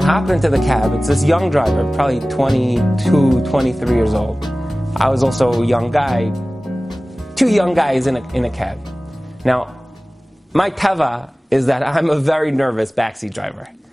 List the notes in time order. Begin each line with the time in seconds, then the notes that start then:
Already playing: C#2 C#3
0.00 F#3 B3 E4, cross-stick, closed hi-hat
0.27 G#1, closed hi-hat
0.55 A#1 A#2 G#3 D4 F#4, kick, closed hi-hat
0.83 G#3 D4 F#4, closed hi-hat
1.10 F#2, cross-stick, closed hi-hat
1.38 closed hi-hat
1.65 D#2 D#3 A3 C#4 F#4, kick, cross-stick, closed hi-hat
1.92 closed hi-hat
2.20 A3 C#4 F#4, closed hi-hat
2.48 A2, kick, cross-stick, closed hi-hat
2.76 G#1 G#2 F#3 C4 D#4, kick, closed hi-hat
3.03 F#3 C4 D#4, closed hi-hat
3.31 D#2, closed hi-hat
3.59 kick, cross-stick, closed hi-hat
3.86 C#2 C#3 E3 B3 D#4, kick, closed hi-hat
4.14 closed hi-hat
4.42 E3 B3 D#4, cross-stick, closed hi-hat
4.69 G#1, closed hi-hat
4.97 G#1 G#2, kick, closed hi-hat
5.24 E3 B3 D#4, closed hi-hat
5.52 G#1, cross-stick, closed hi-hat
5.79 closed hi-hat
6.07 G#1 G#2 F#3 A3 C4, kick, cross-stick, closed hi-hat
6.34 closed hi-hat
6.63 F#3 A3 C4, closed hi-hat
6.90 D#2, kick, cross-stick, closed hi-hat
7.18 D#2 D#3, kick, closed hi-hat
7.46 F#3 A3 C4, closed hi-hat
7.74 D#2, closed hi-hat
8.01 E3 B3 D#4, kick, cross-stick, closed hi-hat
8.29 C#2 C#3, kick, closed hi-hat
8.57 closed hi-hat
8.84 E3 B3 D#4, cross-stick, closed hi-hat
9.12 G#1, closed hi-hat
9.39 G#1 G#2, kick, closed hi-hat
9.67 E3 B3 D#4, closed hi-hat
9.95 G#1, cross-stick, closed hi-hat
10.22 closed hi-hat
10.50 G#1 G#2 F#3 A3 C4, kick, cross-stick, closed hi-hat
10.77 closed hi-hat
11.05 F#3 A3 C4, closed hi-hat
11.32 D#2, kick, cross-stick, closed hi-hat
11.60 D#2 D#3, kick, closed hi-hat
11.87 F#3 A3 C4, closed hi-hat
12.15 D#2, closed hi-hat
12.42 F#3 A3 C4, kick, cross-stick, closed hi-hat